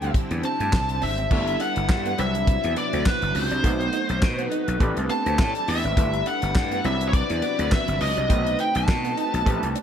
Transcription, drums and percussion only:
0.02 closed hi-hat medium
0.14 kick loud
0.14 closed hi-hat medium
0.31 closed hi-hat medium
0.43 closed hi-hat medium
0.60 closed hi-hat medium
0.73 kick loud
0.73 snare loud
0.73 clap loud
0.89 closed hi-hat medium
1.02 open hi-hat medium
1.18 closed hi-hat soft
1.31 kick loud
1.31 crash loud
1.47 closed hi-hat soft
1.60 closed hi-hat medium
1.76 closed hi-hat medium
1.89 kick loud
1.89 snare loud
1.89 clap loud
2.05 closed hi-hat medium
2.18 closed hi-hat medium
2.35 closed hi-hat medium
2.47 kick loud
2.47 closed hi-hat medium
2.64 closed hi-hat medium
2.76 closed hi-hat medium
2.93 closed hi-hat medium
3.06 kick loud
3.06 snare loud
3.06 clap loud
3.22 closed hi-hat medium
3.35 open hi-hat medium
3.51 closed hi-hat soft
3.64 kick loud
3.64 closed hi-hat loud
3.80 closed hi-hat soft
3.93 closed hi-hat medium
4.09 closed hi-hat medium
4.22 kick loud
4.22 snare loud
4.22 clap medium
4.39 closed hi-hat soft
4.51 closed hi-hat medium
4.68 closed hi-hat medium
4.80 kick loud
4.80 closed hi-hat medium
4.97 closed hi-hat medium
5.09 closed hi-hat medium
5.26 closed hi-hat medium
5.39 kick loud
5.39 snare loud
5.39 clap loud
5.55 closed hi-hat medium
5.68 open hi-hat medium
5.84 closed hi-hat soft
5.97 kick loud
5.97 closed hi-hat loud
6.14 closed hi-hat soft
6.26 closed hi-hat medium
6.42 closed hi-hat medium
6.55 kick loud
6.55 snare loud
6.55 clap loud
6.71 closed hi-hat medium
6.84 closed hi-hat medium
7.01 closed hi-hat medium
7.13 kick loud
7.13 closed hi-hat loud
7.30 closed hi-hat medium
7.42 closed hi-hat medium
7.59 closed hi-hat medium
7.72 kick loud
7.72 snare loud
7.72 clap loud
7.88 closed hi-hat medium
8.01 open hi-hat medium
8.17 closed hi-hat soft
8.30 kick loud
8.30 closed hi-hat loud
8.46 closed hi-hat soft
8.59 closed hi-hat medium
8.75 closed hi-hat medium
8.88 kick loud
8.88 snare loud
8.88 clap medium
9.04 closed hi-hat medium
9.17 closed hi-hat medium
9.34 closed hi-hat medium
9.46 kick loud
9.46 closed hi-hat loud
9.63 closed hi-hat medium
9.76 closed hi-hat medium

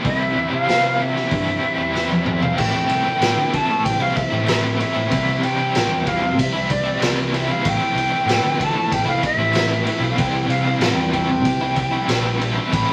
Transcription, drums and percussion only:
0.05 kick loud
0.05 open hi-hat soft
0.68 snare loud
0.68 open hi-hat soft
0.68 tambourine loud
1.16 snare soft
1.31 kick loud
1.31 open hi-hat soft
1.95 snare medium
1.95 tambourine medium
2.11 high tom medium
2.26 mid tom medium
2.42 floor tom medium
2.58 kick loud
2.58 crash loud
2.89 ride medium
3.21 snare loud
3.21 ride medium
3.21 tambourine loud
3.53 kick medium
3.53 ride medium
3.85 kick medium
3.85 ride medium
4.16 kick medium
4.16 ride medium
4.47 snare loud
4.47 ride medium
4.47 tambourine loud
4.80 ride medium
5.11 kick loud
5.11 ride medium
5.43 ride medium
5.75 snare loud
5.75 ride medium
5.75 tambourine loud
6.07 kick medium
6.07 ride medium
6.39 kick medium
6.39 ride medium
6.70 kick medium
6.70 ride medium
7.01 snare loud
7.01 ride medium
7.01 tambourine medium
7.34 snare soft
7.34 ride medium
7.65 kick loud
7.65 ride medium
7.98 ride medium
8.28 snare loud
8.28 ride medium
8.28 tambourine loud
8.60 kick medium
8.60 ride medium
8.92 kick medium
8.92 ride medium
9.23 kick medium
9.23 ride medium
9.53 snare loud
9.53 ride medium
9.53 tambourine loud
9.87 ride medium
10.18 kick loud
10.18 ride medium
10.50 ride medium
10.81 snare loud
10.81 ride medium
10.81 tambourine loud
11.13 kick medium
11.13 ride medium
11.45 kick medium
11.45 ride medium
11.76 kick medium
11.76 ride medium
12.08 snare loud
12.08 ride medium
12.08 tambourine loud
12.41 ride medium
12.73 kick loud
12.73 ride medium

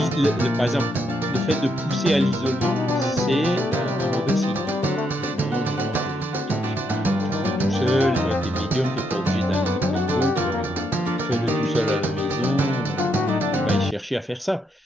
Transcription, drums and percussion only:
0.11 pandeiro medium
0.24 pandeiro medium
0.40 pandeiro medium
0.54 pandeiro soft
0.67 pandeiro soft
0.80 pandeiro medium
0.95 pandeiro medium
1.10 pandeiro soft
1.22 pandeiro medium
1.35 pandeiro medium
1.51 pandeiro medium
1.66 pandeiro soft
1.78 pandeiro medium
1.91 pandeiro medium
2.06 pandeiro medium
2.21 pandeiro soft
2.33 pandeiro medium
2.46 pandeiro medium
2.61 pandeiro medium
2.76 pandeiro soft
2.88 pandeiro medium
3.02 pandeiro medium
3.17 pandeiro medium
3.32 pandeiro soft
3.44 pandeiro medium
3.57 pandeiro medium
3.73 pandeiro medium
3.88 pandeiro soft
4.00 pandeiro medium
4.13 pandeiro medium
4.29 pandeiro medium
4.43 pandeiro soft
4.56 pandeiro medium
4.69 pandeiro medium
4.84 pandeiro medium
4.98 pandeiro soft
5.11 pandeiro medium
5.23 pandeiro medium
5.39 pandeiro medium
5.54 pandeiro soft
5.66 pandeiro medium
5.80 pandeiro medium
5.95 pandeiro medium
6.09 pandeiro soft
6.21 pandeiro soft
6.34 pandeiro medium
6.50 pandeiro medium
6.64 pandeiro soft
6.77 pandeiro medium
6.90 pandeiro medium
7.05 pandeiro medium
7.20 pandeiro soft
7.32 pandeiro medium
7.45 pandeiro medium
7.60 pandeiro medium
7.75 pandeiro soft
7.88 pandeiro medium
8.01 pandeiro medium
8.16 pandeiro medium
8.31 pandeiro soft
8.43 pandeiro medium
8.56 pandeiro medium
8.71 pandeiro medium
8.86 pandeiro soft
8.98 pandeiro medium
9.11 pandeiro medium
9.27 pandeiro medium
9.41 pandeiro soft
9.53 pandeiro medium
9.66 pandeiro medium
9.82 pandeiro medium
9.96 pandeiro soft
10.09 pandeiro medium
10.22 pandeiro medium
10.37 pandeiro medium
10.52 pandeiro soft
10.64 pandeiro medium
10.76 pandeiro medium
10.92 pandeiro medium
11.07 pandeiro soft
11.19 pandeiro medium
11.32 pandeiro medium
11.48 pandeiro medium
11.63 pandeiro soft
11.75 pandeiro medium
11.88 pandeiro medium
12.03 pandeiro medium
12.18 pandeiro soft
12.31 pandeiro medium
12.44 pandeiro medium
12.59 pandeiro medium
12.73 pandeiro soft
12.85 pandeiro medium
12.98 pandeiro medium
13.14 pandeiro medium
13.29 pandeiro soft
13.41 pandeiro medium
13.54 pandeiro medium
13.69 pandeiro medium
13.84 pandeiro soft

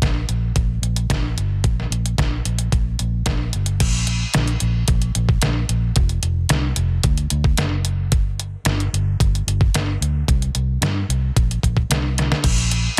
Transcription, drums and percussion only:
0.02 kick loud
0.02 snare loud
0.02 closed hi-hat medium
0.29 closed hi-hat medium
0.56 kick medium
0.56 closed hi-hat medium
0.83 closed hi-hat medium
0.96 closed hi-hat medium
1.10 kick loud
1.10 snare loud
1.10 closed hi-hat medium
1.38 closed hi-hat medium
1.64 kick loud
1.64 closed hi-hat medium
1.80 snare soft
1.92 closed hi-hat medium
2.06 closed hi-hat medium
2.18 kick loud
2.18 snare loud
2.18 closed hi-hat medium
2.45 closed hi-hat medium
2.58 closed hi-hat medium
2.72 kick loud
2.72 closed hi-hat medium
2.99 closed hi-hat medium
3.26 kick loud
3.26 snare loud
3.26 closed hi-hat medium
3.53 closed hi-hat medium
3.66 closed hi-hat medium
3.80 kick loud
3.80 closed hi-hat medium
3.80 crash loud
4.07 closed hi-hat medium
4.34 snare loud
4.34 closed hi-hat loud
4.47 closed hi-hat soft
4.60 closed hi-hat medium
4.88 kick loud
4.88 closed hi-hat medium
5.02 closed hi-hat soft
5.15 closed hi-hat medium
5.29 kick medium
5.42 snare loud
5.42 closed hi-hat loud
5.69 closed hi-hat medium
5.96 kick loud
5.96 closed hi-hat loud
6.09 closed hi-hat soft
6.23 closed hi-hat medium
6.49 snare loud
6.49 closed hi-hat loud
6.76 closed hi-hat medium
7.03 kick loud
7.03 closed hi-hat loud
7.17 closed hi-hat soft
7.30 closed hi-hat medium
7.44 kick medium
7.57 snare loud
7.57 closed hi-hat loud
7.85 closed hi-hat medium
8.12 kick loud
8.12 closed hi-hat loud
8.40 closed hi-hat medium
8.65 snare loud
8.65 closed hi-hat loud
8.80 closed hi-hat soft
8.94 closed hi-hat medium
9.20 kick loud
9.20 closed hi-hat loud
9.35 closed hi-hat soft
9.48 closed hi-hat medium
9.61 kick medium
9.74 snare loud
9.74 closed hi-hat loud
10.02 closed hi-hat medium
10.28 kick loud
10.28 closed hi-hat medium
10.42 closed hi-hat soft
10.55 closed hi-hat medium
10.82 snare loud
10.82 closed hi-hat loud
11.10 closed hi-hat medium
11.36 kick loud
11.36 closed hi-hat loud
11.51 closed hi-hat soft
11.63 kick medium
11.63 closed hi-hat medium
11.77 kick medium
11.91 snare loud
11.91 closed hi-hat loud
12.18 snare medium
12.18 closed hi-hat medium
12.32 snare medium
12.44 kick loud
12.44 closed hi-hat medium
12.44 crash loud
12.58 closed hi-hat soft
12.71 closed hi-hat medium

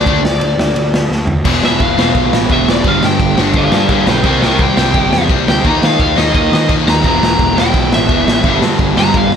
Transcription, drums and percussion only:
0.06 kick loud
0.06 ride medium
0.25 snare loud
0.41 ride medium
0.59 snare loud
0.76 ride medium
0.94 snare loud
1.12 snare medium
1.27 floor tom loud
1.45 kick loud
1.45 crash loud
1.45 crash medium
1.63 snare loud
1.80 kick loud
1.80 crash medium
1.99 snare loud
2.15 kick loud
2.15 crash medium
2.33 snare loud
2.50 kick loud
2.50 crash medium
2.69 snare loud
2.84 kick loud
2.84 crash medium
3.03 snare loud
3.20 kick loud
3.20 crash medium
3.38 snare loud
3.54 kick loud
3.54 crash medium
3.72 snare loud
3.89 kick loud
3.89 crash medium
4.07 snare loud
4.24 kick loud
4.24 crash medium
4.42 snare loud
4.59 kick loud
4.59 crash medium
4.77 snare loud
4.94 kick loud
4.94 crash medium
5.13 snare loud
5.30 kick loud
5.30 crash medium
5.48 snare loud
5.65 kick loud
5.65 crash medium
5.83 snare loud
6.00 kick loud
6.00 crash medium
6.18 snare loud
6.35 kick loud
6.35 crash medium
6.53 snare loud
6.69 kick loud
6.69 crash medium
6.88 snare loud
7.04 kick loud
7.04 crash medium
7.23 snare loud
7.39 kick loud
7.39 crash medium
7.58 snare loud
7.74 kick loud
7.74 crash medium
7.93 snare loud
8.09 kick loud
8.09 crash medium
8.28 snare loud
8.44 kick loud
8.44 crash medium
8.62 snare loud
8.79 kick loud
8.79 crash medium
8.97 snare loud
9.14 kick loud
9.14 crash medium
9.32 snare loud

